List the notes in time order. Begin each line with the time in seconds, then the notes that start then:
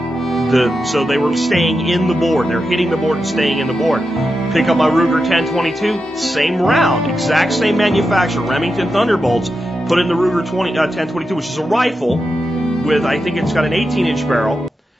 Already playing: E2 B2 E4 G4 E5
0.12 B3 G4
0.60 A3 E4 F#4
1.07 B3 E4
1.54 E2 A3 E4
1.98 G3 B3
2.43 F#3 E4
2.86 G3 G4
3.31 A3 E4
3.74 B3
4.15 C2 G3 E4
4.56 B3 C4
4.97 C4 E4
5.39 G4
5.80 E4 F#4
6.22 C4 E4
6.64 A1 D4 E4
7.06 C4
7.49 B3 E4 A4
7.89 A#1 A#3 C#4
8.33 C#4
8.78 G#3 E4 F#4
9.25 B1 F#3 D#4
9.72 B3
10.18 D#4
10.64 F#4
11.14 D#4
11.63 B3
12.09 E2 G4
12.13 B3
12.55 A3 B3
12.99 G3 E4 G4
13.43 D2 A3 D4 G#4
13.86 B3
14.27 E4 G#4